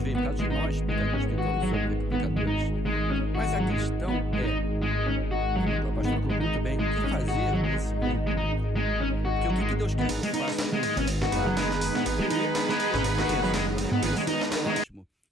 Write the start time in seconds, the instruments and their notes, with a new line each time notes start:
Already playing: detuned saw bass G#1, analog synth pad D#3 G#3 B3
0.15 distorted electric guitar B3
0.39 distorted electric guitar G#3
0.50 distorted electric guitar D#4
0.89 distorted electric guitar G#3
1.13 distorted electric guitar C#4
1.38 distorted electric guitar F#4
1.62 distorted electric guitar F#3
1.73 distorted electric guitar G#3
2.12 distorted electric guitar B3
2.22 detuned saw bass G#1, analog synth pad D#4
2.36 distorted electric guitar G#3
2.47 distorted electric guitar D#4
2.86 distorted electric guitar G#3
3.10 distorted electric guitar C#4
3.35 distorted electric guitar F#4
3.60 distorted electric guitar F#3
3.70 distorted electric guitar G#3
4.08 distorted electric guitar B3
4.33 distorted electric guitar G#3
4.43 distorted electric guitar D#4
4.82 distorted electric guitar G#3
5.07 distorted electric guitar C#4
5.31 distorted electric guitar F#4
5.56 distorted electric guitar F#3
5.66 distorted electric guitar G#3
6.05 distorted electric guitar B3
6.30 distorted electric guitar G#3
6.40 distorted electric guitar D#4
6.79 distorted electric guitar G#3
7.04 distorted electric guitar C#4
7.28 distorted electric guitar F#4
7.53 distorted electric guitar F#3
7.63 distorted electric guitar G#3
8.02 distorted electric guitar B3
8.27 distorted electric guitar G#3
8.37 distorted electric guitar D#4
8.76 distorted electric guitar G#3
9.00 distorted electric guitar C#4
9.25 distorted electric guitar F#4
9.50 distorted electric guitar F#3
9.60 distorted electric guitar G#3
9.99 distorted electric guitar B3
10.09 detuned saw bass G#1, analog synth pad D#3 G#3 B3, horn section B3 D#4 G#4 B4, kick, ride, riser
10.23 distorted electric guitar G#3, ride
10.34 distorted electric guitar D#4, ride
10.48 snare
10.58 snare, ride
10.73 distorted electric guitar G#3
10.83 kick, ride
10.97 detuned saw bass G#1, distorted electric guitar C#4, ride
11.07 kick, ride
11.22 distorted electric guitar F#4, snare
11.32 detuned saw bass F#1, horn section B3 D#4 G#4 B4, ride
11.46 distorted electric guitar F#3
11.57 distorted electric guitar G#3, snare, ride
11.71 snare
11.81 open hi-hat
11.95 detuned saw bass G#2, distorted electric guitar B3, snare
12.06 detuned saw bass G#1, horn section B3 D#4 G#4 B4, kick, ride
12.20 distorted electric guitar G#3
12.30 distorted electric guitar D#4, ride
12.55 snare, ride
12.69 distorted electric guitar G#3, snare
12.80 kick, ride
12.94 detuned saw bass G#1, distorted electric guitar C#4, snare
13.04 kick, ride
13.18 distorted electric guitar F#4, snare
13.29 detuned saw bass F#1, ride
13.43 distorted electric guitar F#3, horn section B3 D#4 G#4 B4
13.54 distorted electric guitar G#3, snare, ride
13.78 ride
13.92 detuned saw bass G#2, distorted electric guitar B3
14.03 detuned saw bass G#1, horn section B3 D#4 G#4 B4, kick, ride
14.17 distorted electric guitar G#3, ride
14.27 distorted electric guitar D#4, ride
14.41 snare
14.52 snare, ride
14.66 distorted electric guitar G#3
14.76 kick, ride